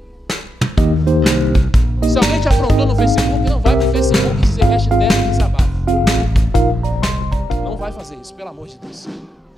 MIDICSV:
0, 0, Header, 1, 4, 480
1, 0, Start_track
1, 0, Key_signature, -3, "major"
1, 0, Tempo, 480000
1, 779, Time_signature, 4, 2, 24, 8
1, 9061, End_track
2, 0, Start_track
2, 0, Title_t, "Tine electric piano"
2, 0, Program_c, 0, 4
2, 776, Note_on_c, 0, 51, 64
2, 776, Note_on_c, 0, 63, 68
2, 777, Note_on_c, 0, 58, 73
2, 777, Note_on_c, 0, 67, 72
2, 778, Note_on_c, 0, 75, 81
2, 923, Note_off_c, 0, 58, 0
2, 923, Note_off_c, 0, 63, 0
2, 923, Note_off_c, 0, 67, 0
2, 924, Note_off_c, 0, 75, 0
2, 1066, Note_on_c, 0, 58, 71
2, 1067, Note_on_c, 0, 63, 70
2, 1068, Note_on_c, 0, 67, 65
2, 1068, Note_on_c, 0, 72, 76
2, 1507, Note_off_c, 0, 51, 0
2, 1547, Note_off_c, 0, 58, 0
2, 1548, Note_off_c, 0, 63, 0
2, 1549, Note_off_c, 0, 67, 0
2, 1549, Note_off_c, 0, 72, 0
2, 2022, Note_on_c, 0, 63, 59
2, 2023, Note_on_c, 0, 58, 67
2, 2024, Note_on_c, 0, 67, 55
2, 2025, Note_on_c, 0, 75, 73
2, 2217, Note_off_c, 0, 75, 0
2, 2217, Note_on_c, 0, 82, 60
2, 2222, Note_on_c, 0, 74, 49
2, 2361, Note_off_c, 0, 63, 0
2, 2362, Note_off_c, 0, 58, 0
2, 2362, Note_off_c, 0, 67, 0
2, 2494, Note_off_c, 0, 82, 0
2, 2496, Note_off_c, 0, 74, 0
2, 2507, Note_on_c, 0, 79, 62
2, 2514, Note_on_c, 0, 70, 54
2, 2693, Note_on_c, 0, 44, 68
2, 2695, Note_on_c, 0, 60, 70
2, 2697, Note_on_c, 0, 63, 75
2, 2697, Note_on_c, 0, 68, 69
2, 2697, Note_on_c, 0, 75, 83
2, 2843, Note_off_c, 0, 60, 0
2, 2844, Note_off_c, 0, 63, 0
2, 2844, Note_off_c, 0, 68, 0
2, 2844, Note_off_c, 0, 75, 0
2, 2965, Note_off_c, 0, 79, 0
2, 2968, Note_off_c, 0, 70, 0
2, 2984, Note_on_c, 0, 58, 60
2, 2984, Note_on_c, 0, 63, 74
2, 2985, Note_on_c, 0, 68, 70
2, 2985, Note_on_c, 0, 77, 80
2, 3033, Note_off_c, 0, 58, 0
2, 3042, Note_on_c, 0, 60, 73
2, 3428, Note_off_c, 0, 44, 0
2, 3468, Note_off_c, 0, 63, 0
2, 3469, Note_off_c, 0, 68, 0
2, 3469, Note_off_c, 0, 77, 0
2, 3497, Note_off_c, 0, 60, 0
2, 3652, Note_on_c, 0, 60, 88
2, 3653, Note_on_c, 0, 48, 70
2, 3653, Note_on_c, 0, 67, 84
2, 3654, Note_on_c, 0, 70, 79
2, 3655, Note_on_c, 0, 76, 92
2, 3890, Note_off_c, 0, 60, 0
2, 3890, Note_off_c, 0, 67, 0
2, 3890, Note_off_c, 0, 70, 0
2, 3891, Note_off_c, 0, 76, 0
2, 3948, Note_on_c, 0, 60, 65
2, 3948, Note_on_c, 0, 67, 66
2, 3949, Note_on_c, 0, 72, 70
2, 3950, Note_on_c, 0, 70, 59
2, 4286, Note_off_c, 0, 60, 0
2, 4286, Note_off_c, 0, 67, 0
2, 4287, Note_off_c, 0, 70, 0
2, 4287, Note_off_c, 0, 72, 0
2, 4389, Note_off_c, 0, 48, 0
2, 4611, Note_on_c, 0, 60, 75
2, 4614, Note_on_c, 0, 44, 67
2, 4614, Note_on_c, 0, 65, 65
2, 4614, Note_on_c, 0, 68, 67
2, 4614, Note_on_c, 0, 77, 85
2, 4763, Note_off_c, 0, 60, 0
2, 4764, Note_off_c, 0, 65, 0
2, 4764, Note_off_c, 0, 68, 0
2, 4764, Note_off_c, 0, 77, 0
2, 4908, Note_on_c, 0, 60, 72
2, 4909, Note_on_c, 0, 68, 68
2, 4910, Note_on_c, 0, 65, 69
2, 4910, Note_on_c, 0, 77, 90
2, 5350, Note_off_c, 0, 44, 0
2, 5392, Note_off_c, 0, 60, 0
2, 5393, Note_off_c, 0, 65, 0
2, 5393, Note_off_c, 0, 68, 0
2, 5393, Note_off_c, 0, 77, 0
2, 5873, Note_on_c, 0, 65, 61
2, 5873, Note_on_c, 0, 67, 44
2, 5874, Note_on_c, 0, 60, 70
2, 5875, Note_on_c, 0, 77, 72
2, 5920, Note_off_c, 0, 67, 0
2, 5931, Note_on_c, 0, 68, 59
2, 6210, Note_off_c, 0, 65, 0
2, 6211, Note_off_c, 0, 60, 0
2, 6211, Note_off_c, 0, 77, 0
2, 6239, Note_off_c, 0, 68, 0
2, 6543, Note_on_c, 0, 65, 68
2, 6544, Note_on_c, 0, 46, 68
2, 6544, Note_on_c, 0, 63, 78
2, 6544, Note_on_c, 0, 70, 68
2, 6544, Note_on_c, 0, 77, 81
2, 6689, Note_off_c, 0, 65, 0
2, 6690, Note_off_c, 0, 63, 0
2, 6690, Note_off_c, 0, 70, 0
2, 6690, Note_off_c, 0, 77, 0
2, 6834, Note_on_c, 0, 82, 53
2, 6842, Note_on_c, 0, 74, 47
2, 7015, Note_off_c, 0, 82, 0
2, 7020, Note_off_c, 0, 74, 0
2, 7025, Note_on_c, 0, 84, 65
2, 7033, Note_on_c, 0, 75, 51
2, 7275, Note_off_c, 0, 46, 0
2, 7300, Note_off_c, 0, 84, 0
2, 7305, Note_off_c, 0, 75, 0
2, 7316, Note_on_c, 0, 82, 54
2, 7321, Note_on_c, 0, 74, 47
2, 7500, Note_on_c, 0, 62, 83
2, 7501, Note_on_c, 0, 65, 73
2, 7502, Note_on_c, 0, 77, 92
2, 7503, Note_on_c, 0, 46, 68
2, 7504, Note_on_c, 0, 70, 73
2, 7734, Note_off_c, 0, 62, 0
2, 7735, Note_off_c, 0, 65, 0
2, 7735, Note_off_c, 0, 77, 0
2, 7736, Note_off_c, 0, 70, 0
2, 7771, Note_off_c, 0, 82, 0
2, 7774, Note_off_c, 0, 74, 0
2, 7788, Note_on_c, 0, 62, 57
2, 7788, Note_on_c, 0, 65, 57
2, 7790, Note_on_c, 0, 70, 60
2, 7791, Note_on_c, 0, 79, 69
2, 8126, Note_off_c, 0, 62, 0
2, 8126, Note_off_c, 0, 65, 0
2, 8127, Note_off_c, 0, 70, 0
2, 8127, Note_off_c, 0, 79, 0
2, 8232, Note_off_c, 0, 46, 0
2, 9061, End_track
3, 0, Start_track
3, 0, Title_t, "Fingered electric bass"
3, 0, Program_c, 1, 33
3, 774, Note_on_c, 1, 39, 96
3, 1254, Note_off_c, 1, 39, 0
3, 1254, Note_on_c, 1, 36, 77
3, 1664, Note_off_c, 1, 36, 0
3, 1739, Note_on_c, 1, 34, 82
3, 2147, Note_off_c, 1, 34, 0
3, 2216, Note_on_c, 1, 31, 79
3, 2626, Note_off_c, 1, 31, 0
3, 2697, Note_on_c, 1, 32, 82
3, 3107, Note_off_c, 1, 32, 0
3, 3172, Note_on_c, 1, 34, 89
3, 3585, Note_off_c, 1, 34, 0
3, 3663, Note_on_c, 1, 36, 87
3, 4137, Note_off_c, 1, 36, 0
3, 4137, Note_on_c, 1, 31, 82
3, 4548, Note_off_c, 1, 31, 0
3, 4620, Note_on_c, 1, 32, 93
3, 5030, Note_off_c, 1, 32, 0
3, 5097, Note_on_c, 1, 31, 80
3, 5509, Note_off_c, 1, 31, 0
3, 5587, Note_on_c, 1, 29, 93
3, 6064, Note_off_c, 1, 29, 0
3, 6064, Note_on_c, 1, 33, 93
3, 6473, Note_off_c, 1, 33, 0
3, 6550, Note_on_c, 1, 34, 87
3, 7029, Note_off_c, 1, 34, 0
3, 7029, Note_on_c, 1, 36, 84
3, 7435, Note_off_c, 1, 36, 0
3, 7510, Note_on_c, 1, 34, 88
3, 7915, Note_off_c, 1, 34, 0
3, 7986, Note_on_c, 1, 33, 89
3, 8392, Note_off_c, 1, 33, 0
3, 9061, End_track
4, 0, Start_track
4, 0, Title_t, "Drums"
4, 295, Note_on_c, 9, 38, 60
4, 395, Note_off_c, 9, 38, 0
4, 613, Note_on_c, 9, 47, 74
4, 713, Note_off_c, 9, 47, 0
4, 775, Note_on_c, 9, 42, 71
4, 777, Note_on_c, 9, 36, 95
4, 875, Note_off_c, 9, 42, 0
4, 877, Note_off_c, 9, 36, 0
4, 1070, Note_on_c, 9, 42, 56
4, 1170, Note_off_c, 9, 42, 0
4, 1259, Note_on_c, 9, 38, 94
4, 1264, Note_on_c, 9, 42, 79
4, 1359, Note_off_c, 9, 38, 0
4, 1364, Note_off_c, 9, 42, 0
4, 1545, Note_on_c, 9, 42, 56
4, 1552, Note_on_c, 9, 36, 82
4, 1645, Note_off_c, 9, 42, 0
4, 1652, Note_off_c, 9, 36, 0
4, 1740, Note_on_c, 9, 36, 103
4, 1741, Note_on_c, 9, 42, 66
4, 1840, Note_off_c, 9, 36, 0
4, 1841, Note_off_c, 9, 42, 0
4, 2027, Note_on_c, 9, 42, 68
4, 2127, Note_off_c, 9, 42, 0
4, 2217, Note_on_c, 9, 38, 90
4, 2219, Note_on_c, 9, 42, 88
4, 2317, Note_off_c, 9, 38, 0
4, 2319, Note_off_c, 9, 42, 0
4, 2506, Note_on_c, 9, 36, 86
4, 2506, Note_on_c, 9, 42, 58
4, 2509, Note_on_c, 9, 38, 32
4, 2606, Note_off_c, 9, 36, 0
4, 2606, Note_off_c, 9, 42, 0
4, 2609, Note_off_c, 9, 38, 0
4, 2695, Note_on_c, 9, 42, 71
4, 2698, Note_on_c, 9, 36, 90
4, 2795, Note_off_c, 9, 42, 0
4, 2798, Note_off_c, 9, 36, 0
4, 2986, Note_on_c, 9, 42, 54
4, 3086, Note_off_c, 9, 42, 0
4, 3177, Note_on_c, 9, 38, 91
4, 3181, Note_on_c, 9, 42, 86
4, 3277, Note_off_c, 9, 38, 0
4, 3281, Note_off_c, 9, 42, 0
4, 3467, Note_on_c, 9, 42, 56
4, 3474, Note_on_c, 9, 36, 70
4, 3567, Note_off_c, 9, 42, 0
4, 3574, Note_off_c, 9, 36, 0
4, 3662, Note_on_c, 9, 36, 93
4, 3666, Note_on_c, 9, 42, 67
4, 3762, Note_off_c, 9, 36, 0
4, 3766, Note_off_c, 9, 42, 0
4, 3802, Note_on_c, 9, 38, 30
4, 3902, Note_off_c, 9, 38, 0
4, 3953, Note_on_c, 9, 42, 71
4, 4053, Note_off_c, 9, 42, 0
4, 4139, Note_on_c, 9, 38, 92
4, 4141, Note_on_c, 9, 42, 86
4, 4239, Note_off_c, 9, 38, 0
4, 4241, Note_off_c, 9, 42, 0
4, 4428, Note_on_c, 9, 42, 52
4, 4429, Note_on_c, 9, 36, 75
4, 4528, Note_off_c, 9, 42, 0
4, 4529, Note_off_c, 9, 36, 0
4, 4618, Note_on_c, 9, 42, 69
4, 4620, Note_on_c, 9, 36, 83
4, 4718, Note_off_c, 9, 42, 0
4, 4720, Note_off_c, 9, 36, 0
4, 4911, Note_on_c, 9, 42, 53
4, 5011, Note_off_c, 9, 42, 0
4, 5099, Note_on_c, 9, 38, 91
4, 5104, Note_on_c, 9, 42, 72
4, 5199, Note_off_c, 9, 38, 0
4, 5204, Note_off_c, 9, 42, 0
4, 5393, Note_on_c, 9, 42, 64
4, 5400, Note_on_c, 9, 36, 76
4, 5493, Note_off_c, 9, 42, 0
4, 5499, Note_off_c, 9, 36, 0
4, 5588, Note_on_c, 9, 36, 90
4, 5591, Note_on_c, 9, 42, 69
4, 5688, Note_off_c, 9, 36, 0
4, 5691, Note_off_c, 9, 42, 0
4, 5880, Note_on_c, 9, 42, 63
4, 5980, Note_off_c, 9, 42, 0
4, 6069, Note_on_c, 9, 38, 94
4, 6071, Note_on_c, 9, 42, 79
4, 6169, Note_off_c, 9, 38, 0
4, 6171, Note_off_c, 9, 42, 0
4, 6358, Note_on_c, 9, 36, 82
4, 6361, Note_on_c, 9, 42, 58
4, 6458, Note_off_c, 9, 36, 0
4, 6461, Note_off_c, 9, 42, 0
4, 6550, Note_on_c, 9, 36, 83
4, 6550, Note_on_c, 9, 42, 71
4, 6650, Note_off_c, 9, 36, 0
4, 6650, Note_off_c, 9, 42, 0
4, 6842, Note_on_c, 9, 42, 54
4, 6942, Note_off_c, 9, 42, 0
4, 7032, Note_on_c, 9, 38, 95
4, 7036, Note_on_c, 9, 42, 80
4, 7132, Note_off_c, 9, 38, 0
4, 7136, Note_off_c, 9, 42, 0
4, 7318, Note_on_c, 9, 42, 65
4, 7325, Note_on_c, 9, 36, 81
4, 7418, Note_off_c, 9, 42, 0
4, 7425, Note_off_c, 9, 36, 0
4, 7513, Note_on_c, 9, 36, 89
4, 7515, Note_on_c, 9, 42, 69
4, 7613, Note_off_c, 9, 36, 0
4, 7615, Note_off_c, 9, 42, 0
4, 7806, Note_on_c, 9, 42, 69
4, 7906, Note_off_c, 9, 42, 0
4, 7992, Note_on_c, 9, 38, 90
4, 7994, Note_on_c, 9, 42, 83
4, 8092, Note_off_c, 9, 38, 0
4, 8094, Note_off_c, 9, 42, 0
4, 8277, Note_on_c, 9, 36, 81
4, 8278, Note_on_c, 9, 42, 56
4, 8377, Note_off_c, 9, 36, 0
4, 8377, Note_off_c, 9, 42, 0
4, 9061, End_track
0, 0, End_of_file